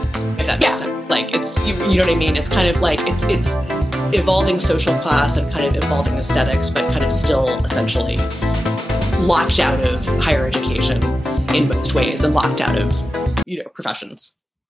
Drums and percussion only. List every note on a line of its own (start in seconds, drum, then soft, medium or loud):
0.03 kick medium
0.03 tambourine soft
0.15 snare medium
0.15 clap loud
0.15 closed hi-hat loud
0.15 tambourine medium
0.38 kick loud
0.38 closed hi-hat medium
0.38 tambourine medium
0.51 tambourine soft
1.57 kick loud
1.57 crash loud
1.57 tambourine medium
1.80 closed hi-hat medium
1.80 tambourine soft
1.92 kick loud
1.92 tambourine soft
2.04 snare medium
2.04 clap loud
2.04 closed hi-hat medium
2.04 tambourine medium
2.28 kick loud
2.28 closed hi-hat medium
2.28 tambourine medium
2.40 tambourine soft
2.51 closed hi-hat medium
2.63 tambourine medium
2.75 kick loud
2.75 closed hi-hat loud
2.75 tambourine medium
2.87 tambourine soft
2.99 snare medium
2.99 clap loud
2.99 closed hi-hat medium
2.99 tambourine loud
3.22 closed hi-hat medium
3.22 tambourine medium
3.34 tambourine soft
3.46 kick loud
3.46 closed hi-hat loud
3.46 tambourine soft
3.70 closed hi-hat medium
3.70 tambourine soft
3.81 kick loud
3.81 tambourine soft
3.93 snare medium
3.93 clap loud
3.93 closed hi-hat medium
3.93 tambourine medium
4.17 kick loud
4.17 closed hi-hat medium
4.17 tambourine medium
4.29 tambourine soft
4.40 closed hi-hat loud
4.52 tambourine medium
4.64 kick loud
4.64 closed hi-hat loud
4.64 tambourine soft
4.76 tambourine soft
4.88 snare medium
4.88 clap loud
4.88 closed hi-hat medium
4.88 tambourine medium
5.11 closed hi-hat medium
5.11 tambourine medium
5.23 tambourine soft
5.35 kick loud
5.35 closed hi-hat loud
5.35 tambourine medium
5.58 closed hi-hat medium
5.58 tambourine soft
5.70 kick loud
5.82 snare medium
5.82 clap loud
5.82 closed hi-hat loud
5.82 tambourine medium
6.06 kick loud
6.06 closed hi-hat medium
6.06 tambourine medium
6.18 tambourine soft
6.30 closed hi-hat loud
6.41 tambourine medium
6.53 kick loud
6.53 closed hi-hat loud
6.53 tambourine soft
6.65 tambourine soft
6.77 snare medium
6.77 clap loud
6.77 closed hi-hat medium
6.77 tambourine medium
7.00 closed hi-hat medium
7.00 tambourine medium
7.24 kick loud
7.24 closed hi-hat loud
7.24 tambourine soft
7.47 closed hi-hat medium
7.47 tambourine soft
7.59 kick medium
7.59 tambourine soft
7.71 snare medium
7.71 clap loud
7.71 closed hi-hat loud
7.71 tambourine medium
7.95 kick loud
7.95 closed hi-hat medium
7.95 tambourine medium
8.18 kick loud
8.18 snare medium
8.30 snare medium
8.30 tambourine medium
8.42 tambourine medium
8.54 snare medium
8.66 snare loud
8.66 tambourine medium
8.78 snare medium
8.89 snare loud
8.89 tambourine medium
9.01 snare loud
9.13 kick loud
9.13 tambourine medium
9.13 crash medium
9.36 closed hi-hat medium
9.36 tambourine soft
9.48 kick loud
9.48 tambourine soft
9.60 snare medium
9.60 clap loud
9.60 closed hi-hat loud
9.60 tambourine medium
9.84 kick loud
9.84 closed hi-hat medium
9.84 tambourine medium
9.96 tambourine soft
10.07 closed hi-hat medium
10.19 closed hi-hat medium
10.19 tambourine medium
10.31 kick loud
10.31 closed hi-hat loud
10.31 tambourine soft
10.55 snare medium
10.55 clap loud
10.55 closed hi-hat loud
10.55 tambourine loud
10.78 closed hi-hat medium
10.78 tambourine medium
11.02 kick loud
11.02 closed hi-hat loud
11.02 tambourine medium
11.25 closed hi-hat medium
11.25 tambourine soft
11.37 kick medium
11.37 tambourine soft
11.49 snare medium
11.49 clap loud
11.49 closed hi-hat medium
11.49 tambourine medium
11.73 kick loud
11.73 closed hi-hat medium
11.73 tambourine medium
11.84 tambourine soft
11.96 closed hi-hat loud
12.08 tambourine medium
12.20 kick loud
12.20 closed hi-hat loud
12.20 tambourine medium
12.32 closed hi-hat medium
12.32 tambourine soft
12.44 snare medium
12.44 clap loud
12.44 closed hi-hat medium
12.44 tambourine medium
12.67 closed hi-hat medium
12.67 tambourine medium
12.79 tambourine soft
12.91 kick loud
12.91 closed hi-hat loud
12.91 tambourine soft
13.14 closed hi-hat medium
13.14 tambourine medium
13.26 kick medium
13.26 tambourine soft
13.38 snare medium
13.38 clap loud
13.38 closed hi-hat loud
13.38 tambourine medium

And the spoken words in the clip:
if that makes yeah. sense. Like it's you, you know what i mean? It's kind of like it's it's evolving social class and kind of evolving aesthetics but kind of still essentially locked out of higher education in most ways and locked out of you know professions